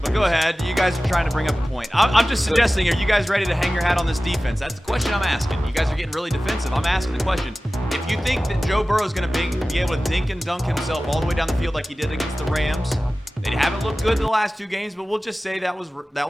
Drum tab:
HH |x-------x---x---x---x---x---x---|x-------x---x---x---x---x---x---|x-------x---x---x---x---x---x---|x-------x---x--x----x---x-------|
SD |----------------o---------------|----------------o---------------|----------------o---------------|----------------o---------------|
T2 |--o---o-----o---o-----o---o-----|o---o-----o---o-----o---o-----o-|o-----o---o-----o---o-----o---o-|----o---o-----o---o-----o---o---|
BD |o---------------------o---------|o---------------------o---o-----|o---------------------o---------|o---------------------o---o-----|

HH |x-------x---x---x---x---x---x---|x---x---x---x---x---x---x---x---|x-------x---x---x---x---x---x---|x-------x---x---x---x---x---x---|
SD |----------------o---------------|----o-----------o---------------|----------------o---------------|----------------o---------------|
T2 |--o---o-----o---o-----o---o-----|o---o-----o---o-----o---o-----o-|o-----o---o-----o---o-----o---o-|----o---o-----o---o-----o---o---|
BD |o---------------------o---------|o---------------------o---o-----|o---------------------o---------|o---------------------o---o-----|

HH |x-------x---x---x---x---x---x---|x-------x---x---x---x---x---x---|
SD |----------------o---------------|----------------o---------------|
T2 |--o---o-----o---o-----o---o-----|o---o-----o---o-----o---o-------|
BD |o---------------------o---------|o---------------------o---o-----|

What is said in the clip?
But go ahead. You guys are trying to bring up a point. I- I'm just suggesting, are you guys ready to hang your hat on this defense? That's the question I'm asking. You guys are getting really defensive. I'm asking the question. If you think that Joe Burrow is going to be, be able to dink and dunk himself all the way down the field like he did against the Rams, they haven't looked good the last two games, but we'll just say that was that